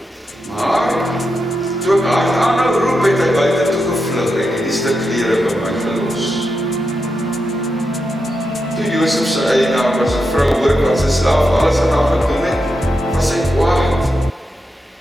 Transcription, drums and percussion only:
0.28 cabasa soft
0.44 cabasa soft
0.59 cabasa medium
0.75 cabasa soft
0.90 cabasa soft
1.05 cabasa soft
1.20 cabasa medium
1.36 cabasa soft
1.51 cabasa soft
1.66 cabasa soft
1.82 cabasa medium
1.97 cabasa soft
2.12 cabasa soft
2.28 cabasa soft
2.42 cabasa medium
2.58 cabasa soft
2.73 cabasa soft
2.89 cabasa soft
3.04 cabasa medium
3.20 cabasa soft
3.35 cabasa soft
3.51 cabasa soft
3.65 cabasa medium
3.81 cabasa soft
3.96 cabasa soft
4.12 cabasa soft
4.27 cabasa medium
4.42 cabasa soft
4.57 cabasa soft
4.73 cabasa soft
4.88 cabasa medium
5.04 cabasa soft
5.18 cabasa soft
5.34 cabasa soft
5.49 cabasa medium
5.65 cabasa soft
5.80 cabasa soft
5.96 cabasa soft
6.10 cabasa medium
6.27 cabasa soft
6.42 cabasa soft
6.58 cabasa soft
6.72 cabasa medium
6.88 cabasa soft
7.03 cabasa soft
7.19 cabasa soft
7.33 cabasa medium
7.49 cabasa soft
7.64 cabasa soft
7.80 cabasa soft
7.94 cabasa medium
8.10 cabasa soft
8.25 cabasa soft
8.40 cabasa soft
8.55 cabasa medium
8.71 cabasa soft
8.86 cabasa soft
9.02 cabasa soft
9.17 cabasa medium
9.32 cabasa soft
9.47 cabasa soft
9.63 cabasa soft
9.78 cabasa medium
9.94 cabasa soft
10.08 kick loud
10.08 cabasa soft
10.24 cabasa soft
10.39 cabasa medium
10.55 cabasa soft
10.70 cabasa soft
10.85 cabasa soft
10.99 cabasa medium
11.15 cabasa soft
11.30 cabasa soft
11.46 cabasa soft
11.60 kick medium
11.60 cabasa medium
11.76 cabasa soft
11.91 cabasa soft
12.07 cabasa soft
12.22 kick loud
12.22 cabasa medium
12.37 cabasa soft
12.52 kick loud
12.52 cabasa soft
12.67 cabasa soft
12.82 cabasa medium
12.98 cabasa soft
13.14 cabasa soft
13.29 cabasa soft
13.45 cabasa medium
13.61 cabasa soft
13.76 cabasa soft
13.91 cabasa soft
14.06 cabasa medium
14.22 cabasa soft

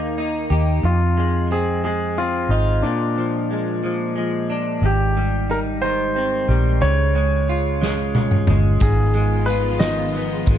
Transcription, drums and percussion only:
7.83 snare soft
8.15 high tom medium
8.31 mid tom medium
8.47 mid tom medium
8.80 kick medium
8.80 closed hi-hat medium
9.14 closed hi-hat soft
9.48 closed hi-hat medium
9.80 snare loud
9.80 closed hi-hat medium
10.14 closed hi-hat soft
10.46 kick medium
10.46 closed hi-hat medium

